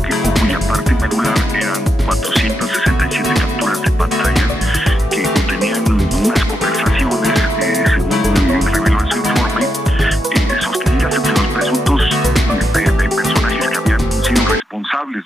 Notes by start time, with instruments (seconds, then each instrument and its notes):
Already playing: ambient pad F#4 C#5 E5 A5
0.10 synth keys C#3 F#3 A3 E4, open hi-hat
0.25 fm bass F#1, synth arpeggio sound A4, closed hi-hat, shaker
0.36 kick, snare, closed hi-hat, shaker
0.49 synth arpeggio sound C#5, shaker
0.61 fm bass F#1, open hi-hat, high conga
0.74 synth arpeggio sound E4, closed hi-hat, low conga, shaker
0.86 fm bass C#2, synth keys C#3 G#3 B3 E4, synth arpeggio sound E4, ambient pad G#4 C#5 E5 B5, kick, closed hi-hat, shaker
1.00 fm bass C#2, closed hi-hat, shaker
1.11 synth arpeggio sound G#4, open hi-hat
1.24 synth keys C#3 G#3 B3 E4, closed hi-hat, low conga, shaker
1.36 synth arpeggio sound B4, kick, snare, closed hi-hat, high conga, shaker
1.50 closed hi-hat, shaker
1.61 synth arpeggio sound C#5, open hi-hat
1.75 closed hi-hat, shaker
1.86 synth arpeggio sound E4, kick, closed hi-hat, shaker
1.99 fm bass G#1, synth arpeggio sound G#4, snare, high conga, low conga, shaker
2.11 fm bass G#1, open hi-hat
2.25 synth arpeggio sound B4, closed hi-hat, shaker
2.35 kick, snare, closed hi-hat, shaker
2.49 synth arpeggio sound C#5, closed hi-hat, shaker
2.61 ambient pad A4 D5 F#5, open hi-hat, high conga
2.74 synth arpeggio sound F#4, closed hi-hat, shaker
2.86 fm bass B1, synth keys D3 A3 B3 F#4, synth arpeggio sound F#4, kick, closed hi-hat, shaker
3.00 fm bass B1, closed hi-hat, shaker
3.11 synth arpeggio sound A4, open hi-hat
3.24 synth keys D3 A3 B3 F#4, closed hi-hat, low conga, shaker
3.36 synth arpeggio sound B4, kick, snare, closed hi-hat, high conga, shaker
3.49 shaker
3.61 synth arpeggio sound D5, open hi-hat
3.74 closed hi-hat, shaker
3.86 synth arpeggio sound F#4, kick, closed hi-hat, shaker
3.99 fm bass A1, synth arpeggio sound A4, high conga, shaker
4.11 synth keys D3 A3 B3 F#4, open hi-hat
4.24 fm bass B1, synth arpeggio sound B4, closed hi-hat, shaker
4.36 kick, snare, closed hi-hat, shaker
4.49 synth arpeggio sound D5, shaker
4.61 fm bass A1, ambient pad E5 G5 C6, open hi-hat, high conga
4.75 synth arpeggio sound E4, closed hi-hat, low conga, shaker
4.86 fm bass A1, synth keys E3 A3 C4 G4, synth arpeggio sound E4, kick, closed hi-hat, shaker
4.99 fm bass A1, closed hi-hat, shaker
5.11 synth arpeggio sound G4, open hi-hat
5.24 synth keys E3 A3 C4 G4, closed hi-hat, low conga, shaker
5.36 synth arpeggio sound A4, kick, snare, closed hi-hat, high conga, shaker
5.50 closed hi-hat, shaker
5.61 synth arpeggio sound C5, open hi-hat
5.75 closed hi-hat, shaker
5.86 synth arpeggio sound E4, kick, closed hi-hat, shaker
5.99 fm bass E2, synth arpeggio sound G4, snare, high conga, low conga, shaker
6.11 fm bass E1, open hi-hat
6.25 synth arpeggio sound A4, closed hi-hat, shaker
6.36 fm bass A1, kick, snare, closed hi-hat, shaker
6.49 synth arpeggio sound A4, closed hi-hat, shaker
6.61 synth keys E3 A3 C4 G4, synth arpeggio sound A4, open hi-hat, high conga
6.75 synth arpeggio sound A4, closed hi-hat, shaker
6.86 fm bass F#1, synth keys C#3 F#3 A3 E4, synth arpeggio sound E4, ambient pad F#5 C#6, kick, closed hi-hat, shaker
6.99 fm bass F#1, closed hi-hat, shaker
7.11 synth arpeggio sound F#4, open hi-hat
7.24 synth keys C#3 F#3 A3 E4, closed hi-hat, low conga, shaker
7.36 synth arpeggio sound A4, kick, snare, closed hi-hat, high conga, shaker
7.50 shaker
7.61 synth arpeggio sound C#5, open hi-hat
7.75 closed hi-hat, shaker
7.86 synth arpeggio sound E4, kick, closed hi-hat, shaker
7.99 fm bass E1, synth arpeggio sound F#4, high conga, shaker
8.10 synth keys C#3 F#3 A3 E4, open hi-hat
8.24 fm bass F#1, synth arpeggio sound A4, closed hi-hat, shaker
8.36 kick, snare, closed hi-hat, shaker
8.49 synth arpeggio sound C#5, shaker
8.61 fm bass F#1, open hi-hat, high conga
8.74 synth arpeggio sound E4, closed hi-hat, low conga, shaker
8.86 fm bass C#2, synth keys C#3 G#3 B3 E4, synth arpeggio sound E4, ambient pad B4 G#5, kick, closed hi-hat, shaker
8.99 fm bass C#2, closed hi-hat, shaker
9.11 synth arpeggio sound G#4, open hi-hat
9.24 synth keys C#3 G#3 B3 E4, closed hi-hat, low conga, shaker
9.36 synth arpeggio sound B4, kick, snare, closed hi-hat, high conga, shaker
9.50 closed hi-hat, shaker
9.61 synth arpeggio sound C#5, open hi-hat
9.75 closed hi-hat, shaker
9.85 synth arpeggio sound E4, kick, closed hi-hat, shaker
9.99 fm bass G#1, synth arpeggio sound G#4, snare, high conga, low conga, shaker
10.11 fm bass G#1, open hi-hat
10.25 synth arpeggio sound B4, closed hi-hat, shaker
10.35 kick, snare, closed hi-hat, shaker
10.50 synth arpeggio sound C#5, closed hi-hat, shaker
10.61 ambient pad F#5 A5 D6, open hi-hat, high conga
10.74 synth arpeggio sound F#4, closed hi-hat, shaker
10.86 fm bass B1, synth keys D3 A3 B3 F#4, synth arpeggio sound F#4, kick, closed hi-hat, shaker
10.99 fm bass B1, closed hi-hat, shaker
11.11 synth arpeggio sound A4, open hi-hat
11.24 synth keys D3 A3 B3 F#4, closed hi-hat, low conga, shaker
11.36 synth arpeggio sound B4, kick, snare, closed hi-hat, high conga, shaker
11.50 shaker
11.61 synth arpeggio sound D5, open hi-hat
11.74 closed hi-hat, shaker
11.86 synth arpeggio sound F#4, kick, closed hi-hat, shaker
12.00 fm bass A1, synth arpeggio sound A4, high conga, shaker
12.11 synth keys D3 A3 B3 F#4, open hi-hat
12.25 fm bass B1, synth arpeggio sound B4, closed hi-hat, shaker
12.36 kick, snare, closed hi-hat, shaker
12.50 synth arpeggio sound D5, shaker
12.61 fm bass A1, ambient pad C5 G5 E6, open hi-hat, high conga
12.74 synth arpeggio sound E4, closed hi-hat, low conga, shaker
12.86 fm bass A1, synth keys E3 A3 C4 G4, synth arpeggio sound E4, kick, closed hi-hat, shaker
12.99 fm bass A1, closed hi-hat, shaker
13.11 synth arpeggio sound G4, open hi-hat
13.24 synth keys E3 A3 C4 G4, closed hi-hat, low conga, shaker
13.36 synth arpeggio sound A4, kick, snare, closed hi-hat, high conga, shaker
13.50 closed hi-hat, shaker
13.61 synth arpeggio sound C5, open hi-hat
13.74 closed hi-hat, shaker
13.86 synth arpeggio sound E4, kick, closed hi-hat, shaker
13.99 fm bass E1, synth arpeggio sound G4, snare, closed hi-hat, high conga, low conga, shaker
14.11 fm bass G1, open hi-hat
14.24 synth arpeggio sound C5, closed hi-hat, shaker
14.36 snare, closed hi-hat, shaker
14.49 synth arpeggio sound A4, closed hi-hat, shaker